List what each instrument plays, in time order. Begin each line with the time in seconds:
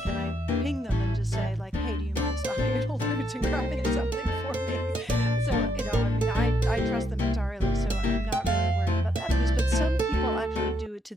Already playing: steel-string acoustic guitar E5
0.05 upright bass E2, steel-string acoustic guitar E3 A#3 D4 G4
0.48 steel-string acoustic guitar E3 A#3 D4 G4
0.89 upright bass A1, steel-string acoustic guitar E3 G3 C#4 E4 A4
1.32 steel-string acoustic guitar E3 G3 C#4 E4 A4
1.73 upright bass D2, steel-string acoustic guitar D3 F3 C4 D4 A4
2.15 steel-string acoustic guitar D3 F3 C4 D4 A4 D5
2.44 steel-string acoustic guitar C5
2.57 upright bass A1, steel-string acoustic guitar D3 F3 C4 D4 A4
2.99 steel-string acoustic guitar D3 F3 C4 D4 A4
3.41 upright bass C2, steel-string acoustic guitar C3 G3 A#3 D#4 G4 C5
3.84 steel-string acoustic guitar C3 G3 A#3 D#4 G4 A#4
4.12 steel-string acoustic guitar A4
4.25 upright bass F2, steel-string acoustic guitar F3 C4 D#4 A4
4.54 steel-string acoustic guitar C5
4.68 steel-string acoustic guitar F3 C4 D#4 A4
4.95 steel-string acoustic guitar D#5
5.09 upright bass A#1, steel-string acoustic guitar D3 F3 A#3 D4 A4 D5
5.50 upright bass G1, steel-string acoustic guitar D3 F3 A#3 D4 A4
5.79 steel-string acoustic guitar C5
5.93 upright bass A1, steel-string acoustic guitar D3 F3 A#3 D4 A4 A#4
6.21 steel-string acoustic guitar A4
6.35 upright bass A#1, steel-string acoustic guitar D3 F3 A#3 D4 A4
6.62 steel-string acoustic guitar C5
6.77 upright bass C2, steel-string acoustic guitar C3 G3 A#3 E4 G4
7.19 steel-string acoustic guitar C3 G3 A#3 E4 G4
7.60 upright bass G1, steel-string acoustic guitar C3 G3 A#3 E4 G4
7.90 steel-string acoustic guitar E5
8.03 steel-string acoustic guitar C3 G3 A#3 E4 G4
8.32 steel-string acoustic guitar G5
8.44 upright bass F2, steel-string acoustic guitar F3 A3 C4 E4 A4 F5
8.87 steel-string acoustic guitar F3 A3 C4 E4 A4
9.16 steel-string acoustic guitar E5
9.29 upright bass C2, steel-string acoustic guitar F3 A3 C4 E4 A4 D5
9.59 steel-string acoustic guitar C5
9.71 steel-string acoustic guitar F3 A3 C4 E4 A4
9.99 steel-string acoustic guitar A4
10.12 upright bass D2, steel-string acoustic guitar D3 A3 C4 F#4 A4
10.55 steel-string acoustic guitar D3 A3 C4 F#4 A4